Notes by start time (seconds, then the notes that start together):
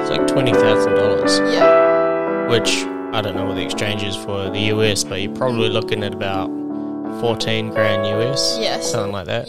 Already playing: D2 E4 F#4 A4 C5 E5 F#5
0.18 F#3 C4 D4
0.52 D2 B3 D4 G4 B4
0.87 B3 B4
1.22 G3 B3 D4 D5
1.56 E2
1.61 E4 G4 B4 E5
2.27 G3 B3 E4
2.63 F#2
3.34 A#2 C#3 C#4
3.72 A2
4.45 G3 A3 C#4
4.83 D2
5.20 A2
5.58 F#3
5.97 A2
6.34 D3
6.70 A2
7.05 A2
7.41 E3
7.76 E4 C#5
8.13 E3
8.50 B3
8.85 E3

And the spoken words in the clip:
It's like twenty thousand dollars, Yeah. which I don't know what the exchange is for the US, but you're probably looking at about fourteen grand US. Mm-hmm. Yes. something like that.